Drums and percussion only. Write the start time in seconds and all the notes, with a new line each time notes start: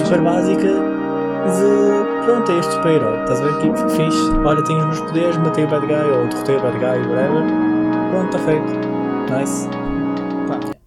0.31 closed hi-hat
0.77 closed hi-hat
1.22 closed hi-hat
1.35 closed hi-hat
1.58 closed hi-hat
1.66 closed hi-hat
2.11 closed hi-hat
2.56 closed hi-hat
3.00 closed hi-hat
3.14 closed hi-hat
3.36 closed hi-hat
3.45 closed hi-hat
3.90 closed hi-hat
4.35 closed hi-hat
4.79 closed hi-hat
4.93 closed hi-hat
5.15 closed hi-hat
5.24 closed hi-hat
5.69 closed hi-hat
6.14 closed hi-hat
6.58 closed hi-hat
6.72 closed hi-hat
6.95 closed hi-hat
7.03 closed hi-hat
7.48 closed hi-hat
7.93 closed hi-hat
8.38 closed hi-hat
8.52 closed hi-hat
8.74 closed hi-hat
8.83 closed hi-hat
9.28 closed hi-hat
9.72 closed hi-hat
10.17 closed hi-hat
10.30 closed hi-hat
10.53 closed hi-hat
10.62 closed hi-hat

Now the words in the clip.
super básica de pronto, é este super-herói. Estás a ver aqui? Fixe. Olha, tenho os meus poderes, matei o bad guy ou derrotei o bad guy, whatever. Pronto, está feito. Nice. Pá, é.